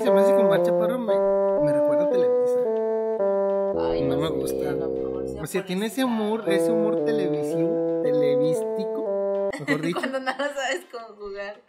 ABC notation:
X:1
M:3/4
L:1/8
Q:1/4=57
K:Am
V:1 name="Bassoon" clef=bass
G, F, G, D B, A, | G, E,, C,,2 z2 | E, D, E, B, A, G, |]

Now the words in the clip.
Se me hace que Omar Chaparro me, me recuerda a Televisa. Ay, no me sé, gusta. a lo mejor sea O sea, tiene ese humor, ese humor televisivo, televístico, mejor dicho, Cuando no sabes conjugar.